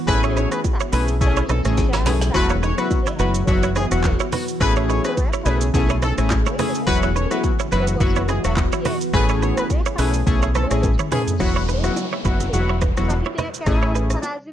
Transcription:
0.07 A1 C#3 A3 B3 C#4 E4 G#4 B4, kick, cross-stick, low conga, shaker
0.23 E4 C#5, shaker
0.36 A3 D#4 G#4 B4 C#5, shaker
0.52 B3 G#4 B4, cross-stick, shaker
0.64 kick, high bongo, shaker
0.80 E4 C#5, shaker
0.93 B1 A3 B3 C#4 D#4 E4 G#4 B4, open hi-hat, shaker
1.08 shaker
1.21 A3 C#4 E4 G#4, kick, low conga, shaker
1.36 E4 C#5, shaker
1.49 B1 E3 C#4 D#4 A4 B4, cross-stick, low bongo, shaker
1.65 A1 A3 C#4 E4 G#4, cross-stick, shaker
1.78 G#1, kick, snare, high bongo, low bongo, shaker
1.93 E4 C#5, snare, high bongo, shaker
2.06 B1 E3 A3 C#4 D#4 E4 G#4 B4, snare, open hi-hat, high bongo, low bongo, low conga, shaker
2.21 snare, shaker
2.34 E1 E3 F#3 B3 E4 F#4 B4, kick, cross-stick, low conga, shaker
2.49 E4 C#5, shaker
2.62 C#4 D#4 A4 B4 C#5, shaker
2.78 F#3 B3 E4 F#4 B4, cross-stick, shaker
2.91 kick, high bongo, shaker
3.06 E4 C#5, shaker
3.19 F#1 F#3 B3 D#4 E4 F#4 B4, shaker
3.35 shaker
3.47 F#1 F#3 B3 E4 F#4, kick, low conga, shaker
3.63 E4 C#5, shaker
3.76 G#3 D#4 E4 G#4 B4, cross-stick, low bongo, shaker
3.91 E1 F#3 B3 E4 F#4, cross-stick, shaker
4.04 kick, clap, high bongo, low bongo, shaker
4.20 E4 C#5, high bongo, shaker
4.32 B3 D#4 F#4 B4, cross-stick, open hi-hat, high bongo, low bongo, low conga, shaker
4.48 shaker
4.60 A1 C#3 A3 B3 C#4 E4 G#4 B4, kick, cross-stick, low conga, shaker
4.76 E4 C#5, shaker
4.89 A3 D#4 G#4 B4 C#5, shaker
5.04 B3 G#4 B4, cross-stick, shaker
5.17 kick, high bongo, shaker
5.33 E4 C#5, shaker
5.45 B1 A3 B3 C#4 D#4 E4 G#4 B4, shaker
5.61 shaker
5.74 B1 A3 C#4 E4 G#4, kick, low conga, shaker
5.89 E4 C#5, shaker
6.02 E3 C#4 D#4 A4 B4, cross-stick, low bongo, shaker
6.18 A1 A3 C#4 E4 G#4, cross-stick, shaker
6.30 kick, clap, high bongo, low bongo, shaker
6.46 E4 C#5, high bongo, shaker
6.59 E3 A3 C#4 D#4 E4 G#4 B4, cross-stick, open hi-hat, high bongo, low bongo, low conga, shaker
6.75 shaker
6.87 E1 E3 F#3 B3 E4 F#4 B4, kick, cross-stick, low conga, shaker
7.02 E4 C#5, shaker
7.15 C#4 D#4 A4 B4 C#5, shaker
7.31 F#3 B3 E4 F#4 B4, cross-stick, shaker
7.44 kick, high bongo, shaker
7.59 E4 C#5, shaker
7.72 F#1 F#3 B3 D#4 E4 F#4 B4, shaker
7.87 shaker
8.00 F#1 F#3 B3 E4 F#4, kick, low conga, shaker
8.16 E4 C#5, shaker
8.28 G#3 D#4 E4 G#4 B4, cross-stick, low bongo, shaker
8.44 E1 F#3 B3 E4 F#4, cross-stick, shaker
8.57 kick, clap, high bongo, low bongo, shaker
8.72 E4 C#5, high bongo, shaker
8.85 B3 D#4 F#4 B4, cross-stick, open hi-hat, high bongo, low bongo, low conga, shaker
9.01 shaker
9.13 A1 C#3 A3 B3 C#4 E4 G#4 B4, kick, cross-stick, low conga, shaker
9.29 E4 C#5, shaker
9.42 A3 D#4 G#4 B4 C#5, shaker
9.57 B3 G#4 B4, cross-stick, shaker
9.70 kick, high bongo, shaker
9.86 E4 C#5, shaker
9.98 B1 A3 B3 C#4 D#4 E4 G#4 B4, open hi-hat, shaker
10.14 shaker
10.26 B1 A3 C#4 E4 G#4, kick, low conga, shaker
10.42 E4 C#5, shaker
10.55 E3 C#4 D#4 A4 B4, cross-stick, low bongo, shaker
10.70 A1 A3 C#4 E4 G#4, cross-stick, shaker
10.83 kick, high tom, high bongo, low bongo, shaker
10.99 E4 C#5, mid tom, shaker
11.11 E3 A3 C#4 D#4 E4 G#4 B4, mid tom, open hi-hat, high bongo, low bongo, low conga, shaker
11.27 floor tom, shaker
11.40 E1 F#3 B3 E4 F#4, kick, cross-stick, downlifter, low conga, shaker
11.56 E4 C#5
11.69 D#4 B4, shaker
11.83 F#3 B3 E4 F#4, cross-stick, shaker
11.96 high bongo, shaker
12.13 E4 C#5
12.25 F#1 F#3 B3 D#4 E4 F#4 B4, kick, shaker
12.40 low bongo, shaker
12.53 E1 F#3 B3 E4 F#4, low conga, shaker
12.69 E4 C#5
12.81 D#4 B4, kick, cross-stick, low bongo, shaker
12.97 E1 F#3 B3 E4 F#4, cross-stick, shaker
13.10 high bongo, low bongo, shaker
13.26 E4 C#5, high bongo
13.38 D#4 B4, cross-stick, high bongo, low conga, shaker
13.54 shaker
13.66 A1 A3 C#4 E4 G#4, kick, cross-stick, low conga, shaker
13.83 E4 C#5
13.95 D#4 B4, shaker
14.10 cross-stick, shaker
14.23 high bongo, shaker

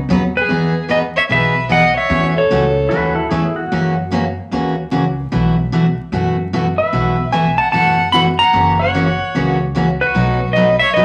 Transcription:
0.09 D#2 B2 C#3 F#3 B3 D#4 B4
0.37 G#4 B4
0.49 E2 E3 B3 D#4 G#4
0.89 E3 B3 D#4 G#4 B4 D#5
1.16 C#5 E5
1.29 B1 E3 B3 D#4 G#4 B4 E5
1.69 E3 B3 D#4 G#4 D#5 F#5
1.95 C#5 E5
2.10 E2 E3 A3 C#4 F#4
2.36 A4 C#5
2.50 C#2 E3 A3 C#4 F#4
2.89 D#2 E3 A3 C#4 F#4 B4
3.15 E4 A4
3.29 E2 E3 A3 C#4 E4 F#4 G#4
3.56 F#4
3.72 F#2 C#3 E3 A#3 C#4 F#4
4.11 C#3 E3 A#3 C#4 F#4
4.51 D#2 C#3 E3 A#3 C#4 F#4
4.91 C#2 C#3 E3 A#3 C#4 F#4
5.32 B1 B2 E3 A3 E4 F#4
5.72 B2 E3 A3 E4 F#4
6.12 F#2 B2 E3 A3 E4 F#4
6.53 B2 E3 A3 E4 F#4
6.78 B4 E5
6.93 B1 B2 E3 A3 E4 F#4
7.32 B2 E3 A3 E4 F#4 E5 G#5
7.58 F#5 A5
7.72 F#2 B2 E3 A3 E4 F#4 F#5 A5
8.12 B2 E3 A3 E4 F#4 F#5 B5
8.39 F#5 A#5
8.53 F#1 C#3 E3 A#3 C#4 F#4
8.79 C#5 F#5
8.94 C#3 E3 A#3 C#4 F#4
9.35 C#2 C#3 E3 A#3 C#4 F#4
9.75 C#3 E3 A#3 C#4 F#4
10.01 F#4 B4
10.15 B1 B2 F#3 A3 D#4 F#4
10.53 B2 F#3 A3 D#4 F#4 B4 D#5
10.79 C#5 E5
10.94 F#2 B2 F#3 A3 D#4 F#4 B4 D#5

